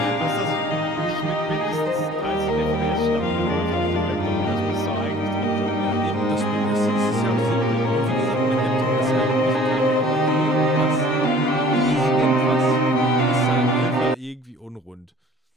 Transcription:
0.00 0.20 D4 soft
0.00 0.20 G#4 soft
0.00 0.19 F5 soft
0.20 0.28 D#3 soft
0.20 0.46 D#4 soft
0.20 0.45 G4 soft
0.20 0.73 F5 medium
0.46 0.54 D#3 soft
0.46 0.71 D#4 soft
0.46 0.71 G4 soft
0.71 0.79 D#3 soft
0.71 0.98 D#4 soft
0.71 0.97 D#4 soft
0.71 1.73 D#5 soft
0.97 1.05 D#3 soft
0.97 1.22 D#4 soft
0.97 1.21 F4 soft
1.21 1.31 D#3 soft
1.21 1.47 D#4 soft
1.21 1.63 G4 soft
1.49 1.57 D#3 soft
1.49 1.72 D#4 soft
1.61 1.74 G#4 soft
1.73 1.81 D#3 soft
1.73 1.98 D#4 soft
1.73 1.86 A#4 soft
1.86 1.94 C5 soft
1.99 2.07 D#3 soft
1.99 2.24 D#4 soft
2.12 2.23 A#4 soft
2.23 3.23 D#2 soft
2.23 2.51 G3 soft
2.23 2.50 G4 soft
2.23 2.51 G5 soft
2.48 2.75 A#3 soft
2.48 2.73 A#4 soft
2.48 2.75 D#5 soft
2.72 3.00 G3 soft
2.72 2.98 G4 soft
2.72 3.00 G5 soft
2.97 3.22 A#3 soft
2.97 3.21 A#4 soft
2.97 3.22 D#5 soft
3.21 4.19 F2 soft
3.21 3.48 F3 soft
3.21 3.48 F4 soft
3.21 3.51 F5 soft
3.46 3.73 G#3 soft
3.46 3.72 D4 soft
3.46 3.74 D5 soft
3.71 3.98 F3 soft
3.71 3.97 F4 soft
3.71 3.97 F5 soft
3.96 4.21 G#3 soft
3.96 4.20 D4 soft
3.96 4.20 D5 soft
4.20 6.11 G2 soft
4.20 4.47 G3 soft
4.20 4.46 D#4 soft
4.20 4.48 G5 soft
4.44 4.71 A#3 soft
4.44 4.71 G4 soft
4.44 4.72 D#5 soft
4.70 4.96 G3 soft
4.70 4.95 D#4 soft
4.70 4.97 G5 soft
4.94 5.18 A#3 soft
4.94 5.17 G4 soft
4.94 5.18 D#5 soft
5.17 5.44 G3 soft
5.17 5.44 D#4 soft
5.17 5.45 G5 soft
5.42 5.70 A#3 soft
5.42 5.67 G4 soft
5.42 5.69 D#5 soft
5.66 5.94 G3 soft
5.66 5.93 D#4 soft
5.66 5.94 G5 soft
5.92 6.15 A#3 soft
5.92 6.15 G4 soft
5.92 6.16 D#5 soft
6.16 7.11 G#2 soft
6.16 6.42 G#3 soft
6.16 6.42 D#4 soft
6.16 6.42 C5 soft
6.40 6.66 C4 soft
6.40 6.66 G#4 soft
6.40 6.66 D#5 soft
6.64 6.90 G#3 soft
6.64 6.90 D#4 soft
6.64 6.90 C5 soft
6.88 7.13 C4 soft
6.88 7.13 G#4 soft
6.88 7.13 D#5 soft
7.13 8.12 A#2 medium
7.13 7.38 A#3 soft
7.13 7.39 G4 soft
7.13 7.39 A#4 soft
7.36 7.63 C#4 soft
7.36 7.63 A#4 soft
7.36 7.65 C#5 soft
7.61 7.87 A#3 soft
7.61 7.86 G4 soft
7.61 7.87 A#4 soft
7.85 8.09 C#4 soft
7.85 8.09 A#4 soft
7.85 8.10 C#5 soft
8.09 10.03 C3 soft
8.09 8.35 D#4 soft
8.09 8.35 G#4 soft
8.09 8.38 C5 soft
8.34 8.59 C4 soft
8.34 8.59 C5 soft
8.34 8.61 D#5 soft
8.58 8.83 D#4 soft
8.58 8.84 G#4 soft
8.58 8.84 C5 soft
8.81 9.05 C4 soft
8.81 9.05 C5 soft
8.81 9.05 D#5 soft
9.05 9.31 D#4 soft
9.05 9.32 G#4 soft
9.05 9.33 C5 soft
9.30 9.56 C4 soft
9.30 9.57 C5 soft
9.30 9.56 D#5 soft
9.55 9.80 D#4 soft
9.55 9.80 G#4 soft
9.55 9.81 C5 soft
9.78 10.03 C4 soft
9.78 10.03 C5 soft
9.78 10.03 D#5 soft
10.03 10.99 D#3 medium
10.03 10.29 D#4 soft
10.03 10.30 G4 soft
10.03 10.28 C5 soft
10.27 10.54 C4 soft
10.27 10.53 D#4 soft
10.27 10.53 D#5 soft
10.51 10.78 D#4 soft
10.51 10.78 G4 soft
10.51 10.76 C5 soft
10.75 11.00 C4 soft
10.75 10.99 D#4 soft
10.75 10.99 D#5 soft
10.99 12.00 D3 medium
10.99 11.26 D4 soft
10.99 11.26 G4 soft
10.99 11.25 G5 soft
11.24 11.51 B3 soft
11.24 11.50 F4 soft
11.24 11.49 F5 soft
11.48 11.75 D4 soft
11.48 11.74 G4 soft
11.48 11.75 G5 soft
11.72 11.97 B3 soft
11.72 11.96 F4 soft
11.72 11.96 F5 soft
11.96 12.97 C3 medium
11.96 12.24 D#4 soft
11.96 12.23 G4 soft
11.96 12.23 C5 soft
12.21 12.48 C4 soft
12.21 12.48 D#4 soft
12.21 12.47 D#5 soft
12.46 12.73 D#4 soft
12.46 12.73 G4 soft
12.46 12.73 C5 soft
12.71 12.95 C4 soft
12.71 12.95 D#4 soft
12.71 12.95 D#5 soft
12.95 13.92 B2 medium
12.95 13.21 B3 soft
12.95 13.21 G4 soft
12.95 13.20 G5 soft
13.19 13.46 D4 soft
13.19 13.46 F4 soft
13.19 13.45 F5 soft
13.44 13.70 B3 soft
13.44 13.71 G4 soft
13.44 13.68 G5 soft
13.67 13.93 D4 soft
13.67 13.92 F4 soft
13.67 13.91 F5 soft
13.92 14.15 C3 medium
13.92 14.15 D#4 soft
13.92 14.15 G4 soft
13.92 14.15 C5 soft

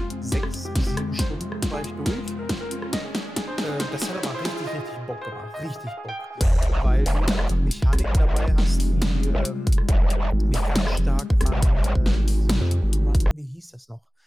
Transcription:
0.00 2.89 F2 medium
0.00 2.89 C3 medium
0.00 2.89 G#3 medium
0.00 riser medium
0.10 0.17 C4 medium
0.10 closed hi-hat medium
0.22 0.28 C4 medium
0.32 0.39 G4 medium
0.32 kick medium
0.32 snare soft
0.32 closed hi-hat medium
0.43 0.49 C4 medium
0.43 cross-stick medium
0.54 0.60 C4 medium
0.54 closed hi-hat soft
0.65 0.71 G4 medium
0.75 0.82 C4 medium
0.75 kick medium
0.75 snare soft
0.75 closed hi-hat medium
0.87 0.93 G4 medium
0.97 1.04 C4 medium
0.97 cross-stick medium
0.97 closed hi-hat medium
1.08 1.15 C4 medium
1.19 1.26 C5 medium
1.19 kick medium
1.19 snare medium
1.19 closed hi-hat medium
1.30 1.36 F4 medium
1.41 1.47 F4 medium
1.41 closed hi-hat medium
1.52 cross-stick medium
1.62 1.69 F4 medium
1.62 kick medium
1.62 snare medium
1.62 closed hi-hat medium
1.74 1.80 G#4 medium
1.84 1.91 F4 medium
1.84 closed hi-hat medium
1.95 2.02 F4 medium
2.06 2.13 A#4 medium
2.06 kick medium
2.06 snare medium
2.06 closed hi-hat medium
2.17 2.23 F4 medium
2.28 2.34 F4 medium
2.28 closed hi-hat soft
2.39 2.45 A#4 medium
2.49 2.56 F4 medium
2.49 kick loud
2.49 snare medium
2.49 closed hi-hat medium
2.61 2.67 A#4 medium
2.71 2.78 F4 medium
2.71 closed hi-hat medium
2.82 2.89 F4 medium
2.82 cross-stick medium
2.93 4.65 G#2 medium
2.93 4.65 D#3 medium
2.93 4.65 C4 medium
2.93 3.00 D#5 loud
2.93 kick loud
2.93 snare medium
2.93 closed hi-hat medium
3.04 3.10 G#4 medium
3.15 3.21 G#4 medium
3.15 snare medium
3.15 closed hi-hat medium
3.36 3.43 G#4 medium
3.36 kick medium
3.36 snare medium
3.36 closed hi-hat medium
3.48 3.54 C5 medium
3.58 3.65 G#4 medium
3.58 snare medium
3.58 closed hi-hat medium
3.69 3.76 G#4 medium
3.80 3.87 C5 medium
3.80 kick loud
3.80 snare medium
3.80 closed hi-hat medium
3.91 3.97 G#4 medium
4.02 4.08 G#4 medium
4.02 snare medium
4.02 closed hi-hat medium
4.13 4.19 C#5 medium
4.23 4.30 G#4 medium
4.23 kick loud
4.23 snare medium
4.23 closed hi-hat medium
4.35 4.41 C5 loud
4.45 4.52 G#4 medium
4.45 snare medium
4.45 closed hi-hat medium
4.56 4.63 G#4 medium
4.67 4.73 D#5 loud
4.78 4.84 G#4 medium
4.89 4.95 G#4 medium
5.10 5.17 G#4 medium
5.22 5.28 C5 medium
5.32 5.39 G#4 medium
5.43 5.50 G#4 medium
5.54 5.61 D#5 medium
5.65 5.71 G#4 medium
5.76 5.82 G#4 medium
5.87 5.93 F5 medium
5.97 6.04 G#4 medium
6.08 6.15 G5 loud
6.19 6.26 G#4 medium
6.30 6.36 G#4 medium
6.41 6.83 F1 loud
6.41 13.31 G3 medium
6.41 13.31 G#3 medium
6.41 9.85 F4 medium
6.41 kick loud
6.41 closed hi-hat medium
6.41 crash loud
6.41 sub drop medium
6.63 closed hi-hat medium
6.84 7.04 G#1 loud
7.06 7.48 F1 medium
7.06 open hi-hat medium
7.28 snare loud
7.28 closed hi-hat medium
7.39 cross-stick medium
7.49 7.70 F1 loud
7.49 closed hi-hat medium
7.71 closed hi-hat medium
7.82 kick loud
7.93 8.02 C2 medium
7.93 cross-stick medium
7.93 closed hi-hat medium
7.99 closed hi-hat medium
8.04 8.46 G#1 medium
8.15 kick loud
8.15 closed hi-hat medium
8.36 closed hi-hat medium
8.48 9.33 F1 loud
8.48 kick medium
8.58 snare medium
8.80 open hi-hat medium
9.02 snare loud
9.02 closed hi-hat medium
9.23 closed hi-hat medium
9.35 9.43 G1 loud
9.45 closed hi-hat medium
9.67 kick loud
9.67 closed hi-hat medium
9.72 closed hi-hat medium
9.78 cross-stick medium
9.89 10.30 F1 loud
9.89 13.31 G4 medium
9.89 kick loud
9.89 closed hi-hat medium
10.10 closed hi-hat medium
10.32 10.52 G#1 loud
10.54 10.96 F1 medium
10.54 open hi-hat medium
10.76 snare loud
10.76 closed hi-hat medium
10.87 cross-stick medium
10.97 11.17 F1 loud
10.97 closed hi-hat medium
11.19 closed hi-hat medium
11.30 kick loud
11.41 11.50 C2 loud
11.41 cross-stick medium
11.41 closed hi-hat medium
11.46 closed hi-hat medium
11.52 11.94 G#1 loud
11.62 kick loud
11.62 closed hi-hat medium
11.84 closed hi-hat medium
11.95 12.59 G#1 loud
11.95 kick medium
12.06 snare medium
12.28 open hi-hat medium
12.49 snare loud
12.49 closed hi-hat medium
12.61 12.81 F2 loud
12.71 closed hi-hat medium
12.82 13.24 G#1 loud
12.93 closed hi-hat medium
13.15 kick loud
13.15 closed hi-hat soft
13.20 closed hi-hat medium
13.26 13.31 F1 medium
13.26 cross-stick medium

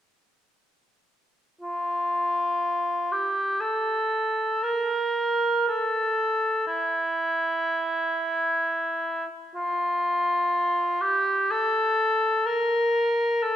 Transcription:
1.61 3.13 F4 medium
3.12 3.62 G4 medium
3.60 4.65 A4 medium
4.63 5.66 A#4 medium
5.68 6.65 A4 medium
6.67 9.25 E4 medium
9.55 11.02 F4 medium
11.01 11.52 G4 medium
11.51 12.48 A4 medium
12.46 13.44 A#4 medium
13.43 13.55 A4 medium

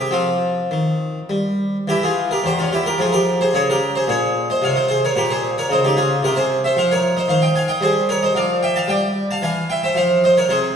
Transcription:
0.00 0.13 G4 medium
0.11 0.59 F3 soft
0.11 1.83 C4 soft
0.11 1.30 F4 medium
0.71 1.18 D#3 medium
1.29 1.76 G3 soft
1.88 2.32 E3 medium
1.88 2.02 E4 medium
1.88 2.02 G4 medium
2.03 2.29 F4 medium
2.03 2.30 G#4 medium
2.31 2.44 G4 medium
2.31 2.44 A#4 medium
2.44 2.87 E2 medium
2.44 2.58 G4 medium
2.44 2.58 C5 medium
2.59 2.71 C#4 medium
2.59 2.71 F4 medium
2.73 2.85 E4 medium
2.73 2.85 G4 medium
2.86 2.99 G4 medium
2.86 2.99 A#4 medium
2.98 3.42 F3 medium
2.98 3.12 F4 medium
2.98 3.13 G#4 medium
3.13 3.38 G4 medium
3.13 3.35 A#4 medium
3.41 3.53 G#4 medium
3.41 3.54 C5 medium
3.53 3.96 C#3 medium
3.53 3.67 G#4 medium
3.53 3.67 C#5 loud
3.70 3.94 G4 medium
3.70 3.91 A#4 medium
3.95 4.08 G#4 medium
3.95 4.08 C5 medium
4.08 4.50 A#2 medium
4.08 4.46 G#4 medium
4.08 4.48 C#5 medium
4.50 4.62 C5 medium
4.50 4.62 D#5 medium
4.62 5.05 C3 medium
4.62 4.75 C#5 medium
4.62 4.76 F5 loud
4.76 4.87 C5 medium
4.76 4.89 D#5 medium
4.88 5.02 G#4 medium
4.88 5.02 C5 medium
5.05 5.16 A#4 medium
5.05 5.17 C#5 medium
5.16 5.59 A#2 medium
5.16 5.29 G4 medium
5.16 5.30 A#4 medium
5.30 5.55 G#4 medium
5.30 5.53 C5 medium
5.58 5.70 A#4 medium
5.58 5.70 C#5 medium
5.70 6.12 C#3 medium
5.70 5.84 C5 medium
5.70 5.84 D#5 loud
5.84 5.97 D#4 medium
5.84 5.97 G4 medium
5.97 6.22 F4 medium
5.97 6.19 G#4 medium
6.23 6.65 C3 medium
6.23 6.37 G4 medium
6.23 6.37 A#4 medium
6.36 6.62 G#4 medium
6.36 6.59 C5 medium
6.64 6.77 C5 medium
6.64 6.77 E5 medium
6.76 7.19 F3 medium
6.76 6.90 C5 medium
6.76 6.91 F5 loud
6.91 7.16 A#4 medium
6.91 7.17 C#5 medium
7.17 7.29 C5 medium
7.17 7.30 D#5 medium
7.28 7.71 D#3 medium
7.28 7.42 C5 medium
7.28 7.43 F5 loud
7.42 7.55 D#5 medium
7.42 7.56 G5 medium
7.56 7.69 F5 medium
7.56 7.69 G#5 loud
7.68 7.82 D#5 medium
7.68 7.82 G5 medium
7.81 8.24 G3 medium
7.81 8.08 G#4 medium
7.81 8.05 C5 medium
8.09 8.22 A#4 medium
8.09 8.22 C#5 medium
8.23 8.36 C5 medium
8.23 8.36 D#5 medium
8.35 8.77 F3 medium
8.35 8.61 D5 medium
8.35 8.62 F5 loud
8.63 8.75 E5 medium
8.63 8.76 G5 loud
8.76 8.89 F5 medium
8.76 8.89 A5 loud
8.88 9.31 G3 medium
8.88 9.27 D5 medium
8.88 9.23 G5 loud
9.31 9.42 F5 medium
9.31 9.43 A5 loud
9.42 9.84 E3 medium
9.42 9.68 F5 medium
9.42 9.65 G#5 loud
9.70 9.82 E5 medium
9.70 9.82 G5 loud
9.83 9.95 C5 medium
9.83 9.96 E5 medium
9.95 10.38 F3 medium
9.95 10.21 C5 medium
9.95 10.22 F5 loud
10.24 10.36 C5 medium
10.24 10.36 D#5 medium
10.38 10.49 A#4 medium
10.38 10.50 C#5 medium
10.49 10.75 C3 medium
10.49 10.75 G#4 medium
10.49 10.72 C5 loud

